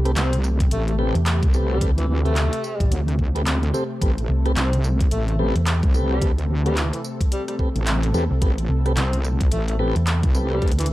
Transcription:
Already playing: C2 C3 A3 C4 G4
0.05 C4 G4 A4 B4, cross-stick, closed hi-hat
0.16 C2 C4, clap, closed hi-hat
0.33 closed hi-hat
0.44 cross-stick, tambourine
0.60 kick, closed hi-hat
0.71 A1 A3, closed hi-hat
0.88 A3, closed hi-hat
0.99 C4 G4 A4 B4
1.15 E2, closed hi-hat
1.26 clap, closed hi-hat
1.43 C2, kick, closed hi-hat
1.54 C4 G4 A4 B4, tambourine
1.70 G3, cross-stick
1.81 D2 C4 G4 A4 B4, kick, closed hi-hat
1.97 E3, closed hi-hat
2.08 D2 E3
2.25 A3 C4 G4 A4 B4, closed hi-hat
2.36 clap, closed hi-hat
2.53 closed hi-hat
2.64 tambourine
2.80 A1, kick, closed hi-hat
2.91 D2, closed hi-hat
3.08 cross-stick, closed hi-hat
3.19 kick
3.35 C4 G4 A4 B4, closed hi-hat
3.47 clap, closed hi-hat
3.63 closed hi-hat
3.74 C4 G4 A4 C5, tambourine
4.01 A1 C4 G4 A4 B4, kick, closed hi-hat
4.18 closed hi-hat
4.29 C2
4.46 C4 G4 A4 B4, cross-stick, closed hi-hat
4.57 C2 C4, clap, closed hi-hat
4.73 closed hi-hat
4.84 cross-stick, tambourine
5.01 kick, closed hi-hat
5.11 A1 A3, closed hi-hat
5.28 A3, closed hi-hat
5.39 C4 G4 A4 B4
5.56 E2, closed hi-hat
5.67 clap, closed hi-hat
5.83 C2, kick, closed hi-hat
5.94 C4 G4 A4 B4, tambourine
6.10 G3, cross-stick
6.22 D2 C4 G4 A4 B4, kick, closed hi-hat
6.38 closed hi-hat
6.49 D2
6.65 G3 C4 G4 A4 B4, closed hi-hat
6.77 E3, clap, closed hi-hat
6.93 E3, closed hi-hat
7.04 tambourine
7.21 kick, closed hi-hat
7.32 G3, closed hi-hat
7.48 G3, cross-stick, closed hi-hat
7.59 C4 G4 A4 B4, kick
7.76 A1, closed hi-hat
7.87 clap, closed hi-hat
8.03 closed hi-hat
8.14 E2 C4 G4 A4 B4, tambourine
8.31 C2
8.42 A1 C4 G4 A4 B4, kick, closed hi-hat
8.58 closed hi-hat
8.69 C2
8.86 C4 G4 A4 B4, cross-stick, closed hi-hat
8.97 C2 C4, clap, closed hi-hat
9.13 closed hi-hat
9.24 cross-stick, tambourine
9.41 kick, closed hi-hat
9.52 A1 A3, closed hi-hat
9.68 A3, closed hi-hat
9.79 C4 G4 A4 B4
9.96 E2, closed hi-hat
10.07 clap, closed hi-hat
10.23 C2, kick, closed hi-hat
10.34 C4 G4 A4 B4, tambourine
10.51 G3, cross-stick
10.62 D2 C4 G4 A4 B4, kick, closed hi-hat
10.68 closed hi-hat
10.72 closed hi-hat
10.79 E3, closed hi-hat
10.81 closed hi-hat
10.86 closed hi-hat

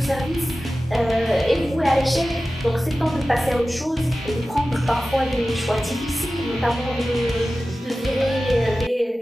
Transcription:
0.04 E1 E2 B2, kick, open hi-hat
0.19 E1 E2 B2, kick
0.34 E1 E2 B2, kick
0.50 E1 E2 B2, kick
0.65 E1 E2 B2, snare, open hi-hat
0.95 E1 E2 B2, kick
1.10 E1 E2 B2 E3, kick
1.26 open hi-hat
1.40 D2 D3 A3, kick
1.55 E1 E2 B2, kick
1.85 E1 E2 B2, snare, open hi-hat
2.00 E1 E2 B2, kick
2.15 C2 C3 G3, kick
2.30 E1 E2 B2, kick
2.45 E1 E2 B2, kick, open hi-hat
2.60 E1 E2 B2, kick
2.91 E1 E2 B2, kick
3.06 E1 E2 B2, snare, open hi-hat
3.21 E1 E2 B2, kick
3.37 E1 E2 B2, kick
3.52 E1 E2 B2, kick
3.67 open hi-hat
3.97 E1 E2 B2, kick
4.12 C2 C3 G3, kick
4.27 E1 E2 B2, snare, open hi-hat
4.42 muted distorted electric guitar stroke, muted picked electric bass stroke
4.57 E1 E2 B2, kick
4.73 E1 E2 B2, kick
4.87 D2 D3 A3 D4, kick, open hi-hat
5.33 G1 G2 D3, kick
5.48 E1 E2 B2 E3, snare, open hi-hat
5.78 F#1 F#2 C#3 F#3, kick
6.09 E1 E2 B2, kick, open hi-hat
6.24 F#1 F#2 C#3 F#3, kick
6.54 E1 E2 B2
6.69 D2 D3 A3 D4, snare
6.99 E1 E2 B2, snare
7.14 C2 C3 G3, snare
7.29 E1 E2 B2 E3 B3 E4 G4, kick, crash
7.45 E1 E2 B2
7.60 crash
7.90 snare, crash
8.05 G1 G2 D3 G3, kick
8.20 A5, crash
8.50 E1 E2 B2, kick, crash
8.65 E1 E2 B2
8.80 D2 D3 A3, kick, crash

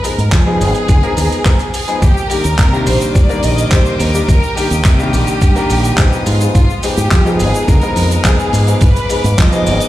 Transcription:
0.04 F3 G#3 B3 D#4 G#4 A#4, open hi-hat, maracas
0.18 G#2, closed hi-hat, maracas
0.32 F3 G#4, kick, clap, closed hi-hat, maracas
0.46 F3 G#3 B3 D#4 G#4
0.61 G#1, open hi-hat, maracas
0.75 closed hi-hat, maracas
0.88 D3, kick, closed hi-hat, maracas
1.03 F3 G#3 B3 D#4 A#4, closed hi-hat
1.17 D#2, open hi-hat, maracas
1.32 closed hi-hat, maracas
1.45 F3 G#3 B3 D#4 A#4, kick, clap, closed hi-hat, maracas
1.59 closed hi-hat, maracas
1.73 G#4, open hi-hat, maracas
1.88 F3 G#3 B3 D#4 G#4, closed hi-hat, maracas
2.01 D#2 G4 A#4 G5 D6 D#6, kick, closed hi-hat, maracas, shaker
2.17 shaker
2.30 D#3 G3 A#3 D4 G4 A#4, open hi-hat, maracas
2.44 D#2, closed hi-hat, maracas, shaker
2.58 C3, kick, clap, closed hi-hat, maracas, shaker
2.72 D#3 G3 A#3 D4 G4, shaker
2.86 A#1 C5, open hi-hat, maracas
3.01 closed hi-hat, maracas, shaker
3.15 G2 D5, kick, closed hi-hat, shaker, maracas
3.29 D#3 G3 A#3 D4 A#4, closed hi-hat, shaker
3.43 A#1 D#5, open hi-hat, maracas
3.58 closed hi-hat, maracas, shaker
3.71 A#1 D#3 G3 A#3 D4 G4 C5, kick, clap, closed hi-hat, maracas, shaker
3.86 shaker
4.00 D#2 A#4, open hi-hat, maracas
4.14 D#3 G3 A#3 D4 G4, closed hi-hat, shaker, maracas
4.28 D#2 A#4, kick, closed hi-hat, maracas, shaker
4.43 shaker
4.56 D#3 G3 A#3 D4 G4, open hi-hat, maracas
4.70 D#2, closed hi-hat, maracas, shaker
4.85 C3 G4, kick, clap, closed hi-hat, shaker, maracas
4.99 D#3 G3 A#3 D4 G4, shaker
5.13 A#1, open hi-hat, maracas
5.27 closed hi-hat, shaker, maracas
5.41 G2, kick, closed hi-hat, shaker, maracas
5.55 D#3 G3 A#3 D4 A#4, closed hi-hat, shaker
5.70 A#1, open hi-hat, maracas
5.84 closed hi-hat, maracas, shaker
5.98 A#1 F3 G#3 B3 D#4 G#4, kick, clap, closed hi-hat, shaker, maracas
6.13 shaker
6.26 G#2 G#3 F4 F5, open hi-hat, maracas
6.40 F3 G#3 B3 D#4 G#4, closed hi-hat, shaker, maracas
6.55 G#2 F4, kick, closed hi-hat, maracas, shaker
6.70 shaker
6.83 F3 G#3 B3 D#4 G4 G#4, open hi-hat, maracas
6.97 G#2, closed hi-hat, shaker, maracas
7.11 F3, kick, clap, closed hi-hat, shaker, maracas
7.25 F3 G#3 B3 D#4 G#4, shaker
7.39 G#1 G#4, open hi-hat, maracas
7.54 closed hi-hat, maracas, shaker
7.68 D3 A#4, kick, closed hi-hat, maracas, shaker
7.81 F3 G#3 B3 D#4 A#4, closed hi-hat, shaker
7.96 F2, open hi-hat, maracas
8.11 closed hi-hat, shaker, maracas
8.24 F2 F3 G#3 B3 D#4 G#4, kick, clap, closed hi-hat, shaker, maracas
8.40 shaker
8.53 G#2 D6, open hi-hat, maracas
8.67 F3 G#3 B3 D#4 G#4, closed hi-hat, shaker, maracas
8.81 G#2 B4, kick, closed hi-hat, shaker, maracas
8.96 closed hi-hat, shaker, maracas
9.09 F3 G#3 B3 D#4 G#4, open hi-hat, maracas
9.24 G#2, closed hi-hat, maracas, shaker
9.38 F3 D#5, kick, clap, closed hi-hat, maracas, shaker
9.52 F3 G#3 B3 D#4 G#4, closed hi-hat, maracas, shaker
9.66 G#1, open hi-hat, maracas
9.80 closed hi-hat, maracas, shaker

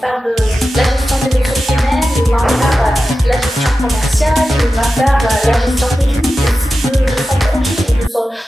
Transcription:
0.38 C#2, kick, closed hi-hat, crash, shaker
0.51 C#2 C#3, closed hi-hat, shaker
0.61 C#2, closed hi-hat, open hi-hat, high conga, shaker
0.75 C#2 C#3, snare, closed hi-hat, shaker
0.85 E2, kick, snare, clap, closed hi-hat, shaker
0.98 snare, closed hi-hat, shaker
1.08 G#1 C#2, closed hi-hat, open hi-hat, shaker
1.21 C#3, closed hi-hat, high conga, shaker
1.31 C#2, kick, closed hi-hat, shaker
1.45 C#3, finger snap, snare, closed hi-hat, shaker
1.55 C#2, closed hi-hat, open hi-hat, shaker
1.68 C#2 C#3 G#5, closed hi-hat, shaker
1.78 E2, kick, snare, clap, closed hi-hat, shaker
1.92 closed hi-hat, high conga, shaker
2.02 B1 C#2 B5, closed hi-hat, open hi-hat, shaker
2.15 E2 C#3, closed hi-hat, shaker
2.26 C#2, kick, closed hi-hat, shaker
2.38 C#2 C#3, closed hi-hat, shaker
2.48 C#2, closed hi-hat, open hi-hat, high conga, shaker
2.62 C#2 C#3 B5, open hi-hat, shaker
2.72 E2, kick, snare, clap, closed hi-hat, shaker
2.86 closed hi-hat, shaker
2.96 G#1 C#2, closed hi-hat, open hi-hat, shaker
3.09 C#3, closed hi-hat, high conga, shaker
3.19 C#2, kick, closed hi-hat, shaker
3.32 C#3, finger snap, snare, closed hi-hat, shaker
3.42 C#2, finger snap, snare, clap, closed hi-hat, open hi-hat, shaker
3.56 C#3, closed hi-hat, shaker
3.66 E2, kick, snare, clap, closed hi-hat, shaker
3.79 closed hi-hat, high conga, shaker
3.89 G#1 C#2, closed hi-hat, open hi-hat, shaker
4.03 C#3, snare, closed hi-hat, shaker
4.13 C#2, kick, closed hi-hat, shaker
4.26 C#2 C#3, closed hi-hat, shaker
4.36 C#2, closed hi-hat, open hi-hat, high conga, shaker
4.50 C#2 C#3, snare, closed hi-hat, shaker
4.60 E2, kick, snare, clap, closed hi-hat, shaker
4.73 snare, closed hi-hat, shaker
4.83 G#1 C#2, closed hi-hat, open hi-hat, shaker
4.97 C#3, closed hi-hat, high conga, shaker
5.07 C#2, kick, closed hi-hat, shaker
5.20 C#3, finger snap, snare, closed hi-hat, shaker
5.29 C#2, closed hi-hat, open hi-hat, shaker
5.43 C#2 C#3, closed hi-hat, shaker
5.54 E2, kick, snare, clap, closed hi-hat, shaker
5.67 closed hi-hat, high conga, shaker
5.77 B1 C#2, open hi-hat, shaker
5.90 E2 C#3, closed hi-hat, shaker
6.01 C#2, kick, closed hi-hat, shaker
6.14 C#2 C#3, closed hi-hat, shaker
6.24 C#2, closed hi-hat, open hi-hat, high conga, shaker
6.37 C#2 C#3, open hi-hat, shaker
6.48 E2, kick, snare, clap, closed hi-hat, shaker
6.61 closed hi-hat, shaker
6.71 G#1 C#2, closed hi-hat, open hi-hat, shaker
6.84 C#3, closed hi-hat, high conga, shaker
6.94 C#2, kick, closed hi-hat, shaker
7.07 C#3, finger snap, snare, closed hi-hat, shaker
7.17 C#3, finger snap, snare, clap, closed hi-hat, open hi-hat, shaker
7.31 C#2 F#2, closed hi-hat, shaker
7.41 G#2, kick, snare, clap, closed hi-hat, shaker
7.54 B1, closed hi-hat, high conga, shaker
7.65 F#2, closed hi-hat, open hi-hat, shaker
7.78 F#2, snare, closed hi-hat, shaker
7.88 C#2, kick, closed hi-hat, shaker
8.01 C#2 C#3, closed hi-hat, shaker

